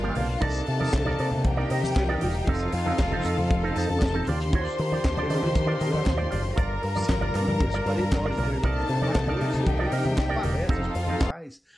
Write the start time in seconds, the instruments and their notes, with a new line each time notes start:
Already playing: string section G3 D4 F4 A#4, violin section F4 F5
0.03 clean electric guitar A#3 F4 G4, high conga
0.15 picked electric bass B1, clean electric guitar A#3 F4 G4, open hi-hat, low conga
0.28 muted clean electric guitar stroke
0.41 picked electric bass C2, string section C3 A#3 D#4, clean electric guitar D#4 A#4 D5, violin section A4 A5, kick, closed hi-hat, muted conga
0.66 picked electric bass C3, muted clean electric guitar stroke, open hi-hat
0.80 clean electric guitar D#4 A#4 D5, high conga
0.92 picked electric bass C2, kick, snare, clap, closed hi-hat, muted conga
1.06 clean electric guitar D#4 A#4 D5, high conga, low conga
1.19 picked electric bass C3, clean electric guitar D#4 A#4 D5, open hi-hat
1.31 picked electric bass C3, muted clean electric guitar stroke, low conga
1.44 picked electric bass C2, violin section G4 G5, muted clean electric guitar stroke, kick, closed hi-hat, high conga
1.57 clean electric guitar D#4 A#4 D5
1.70 picked electric bass C3, clean electric guitar D#4 A#4 D#5, open hi-hat, muted conga
1.83 picked electric bass C3, muted clean electric guitar stroke, high conga
1.96 picked electric bass C2, muted clean electric guitar stroke, kick, snare, clap, closed hi-hat
2.09 clean electric guitar D#4 A#4 D5, high conga
2.21 picked electric bass E1, clean electric guitar D#4 A#4 D5, open hi-hat, low conga
2.35 muted clean electric guitar stroke
2.47 picked electric bass F1, string section F3 C4 A4, clean electric guitar C4 D#4 A4, violin section F4 F5, kick, closed hi-hat, muted conga
2.72 picked electric bass F2, muted clean electric guitar stroke, open hi-hat
2.86 clean electric guitar C4 D#4 A4, high conga
2.98 picked electric bass F1, muted clean electric guitar stroke, kick, snare, clap, closed hi-hat, muted conga
3.11 clean electric guitar C4 D#4 A4, high conga, low conga
3.24 picked electric bass F2, clean electric guitar C4 D#4 A4, clap, open hi-hat, muted conga
3.38 picked electric bass F2, muted clean electric guitar stroke, low conga
3.50 picked electric bass F1, muted clean electric guitar stroke, kick, closed hi-hat, muted conga, high conga
3.63 clean electric guitar C4 D#4 A4
3.76 picked electric bass F2, clean electric guitar C4 D#4 C5, violin section A4 A5, open hi-hat, muted conga
3.89 picked electric bass F2, muted clean electric guitar stroke, high conga
4.01 picked electric bass F1, muted clean electric guitar stroke, kick, snare, clap, closed hi-hat
4.14 clean electric guitar C4 D#4 A4, high conga
4.26 picked electric bass D#2, string section D#3 D4 F4 G4, clean electric guitar F4 G4 D5, violin section C5 C6, open hi-hat, muted conga, low conga
4.41 muted clean electric guitar stroke
4.53 clean electric guitar F4 G4 D5, kick, closed hi-hat, muted conga
4.78 picked electric bass D#3, muted clean electric guitar stroke, open hi-hat, muted conga
4.92 clean electric guitar F4 G4 D5, high conga
5.04 picked electric bass D#2, kick, snare, clap, closed hi-hat
5.17 clean electric guitar F4 G4 D5, high conga, low conga
5.29 picked electric bass D#3, clean electric guitar F4 G4 D5, open hi-hat, muted conga
5.43 picked electric bass D#3, muted clean electric guitar stroke, low conga
5.55 picked electric bass D#3, muted clean electric guitar stroke, kick, closed hi-hat, high conga
5.67 clean electric guitar F4 G4 D5
5.79 picked electric bass D#3, clean electric guitar F4 G4 D#5, open hi-hat, muted conga
5.92 muted clean electric guitar stroke, high conga
6.05 picked electric bass D#2, muted clean electric guitar stroke, kick, snare, clap, closed hi-hat, muted conga
6.17 clean electric guitar F4 G4 D5, high conga
6.30 picked electric bass F#1, clean electric guitar F4 G4 D5, open hi-hat, muted conga, low conga
6.56 picked electric bass G1, string section G3 D4 A#4, clean electric guitar F4 A#4 D5, violin section A#4 A#5, kick, closed hi-hat, muted conga
6.82 picked electric bass G2, muted clean electric guitar stroke, open hi-hat
6.96 clean electric guitar F4 A#4 D5, high conga
7.08 picked electric bass G1, muted clean electric guitar stroke, kick, snare, clap, closed hi-hat
7.21 clean electric guitar F4 A#4 D5, high conga, low conga
7.35 picked electric bass G2, clean electric guitar F4 A#4 D5, clap, open hi-hat, muted conga
7.48 picked electric bass G2, low conga
7.60 picked electric bass G1, muted clean electric guitar stroke, kick, closed hi-hat, high conga
7.74 clean electric guitar F4 A#4 D5
7.86 picked electric bass G2, clean electric guitar F4 A#4 F5, open hi-hat, muted conga
7.99 picked electric bass G2, muted clean electric guitar stroke, high conga
8.11 picked electric bass G1, muted clean electric guitar stroke, kick, snare, clap, closed hi-hat, muted conga
8.24 clean electric guitar F4 A#4 D5, high conga
8.37 picked electric bass B1, clean electric guitar F4 A#4 D5, open hi-hat, low conga
8.51 muted clean electric guitar stroke
8.63 picked electric bass C2, string section C3 A#3 D#4, clean electric guitar D#4 A#4 D5, violin section A4 A5, kick, closed hi-hat
8.89 picked electric bass C3, open hi-hat
9.02 clean electric guitar D#4 A#4 D5, high conga
9.14 picked electric bass C2, muted clean electric guitar stroke, kick, snare, clap, closed hi-hat
9.28 clean electric guitar D#4 A#4 D5, high conga, low conga
9.40 picked electric bass C3, clean electric guitar D#4 A#4 D5, open hi-hat, muted conga
9.53 picked electric bass C3, muted clean electric guitar stroke, low conga
9.66 picked electric bass C2, violin section G4 G5, muted clean electric guitar stroke, kick, closed hi-hat, muted conga, high conga
9.79 clean electric guitar D#4 A#4 D5
9.92 picked electric bass C3, clean electric guitar D#4 A#4 D#5, open hi-hat, muted conga
10.05 picked electric bass C3, muted clean electric guitar stroke, high conga
10.17 picked electric bass C2, muted clean electric guitar stroke, kick, snare, clap, closed hi-hat
10.29 clean electric guitar D#4 A#4 D5, high conga
10.43 picked electric bass E1, clean electric guitar D#4 A#4 D5, open hi-hat, low conga
10.56 muted clean electric guitar stroke
10.69 picked electric bass F1, string section F3 C4 D#4 A4, clean electric guitar C4 D#4 A4, violin section F4 F5, kick, closed hi-hat
10.95 picked electric bass F2, open hi-hat, muted conga
11.07 clean electric guitar C4 D#4 A4, high conga
11.20 picked electric bass F1, muted clean electric guitar stroke, kick, snare, clap, closed hi-hat, muted conga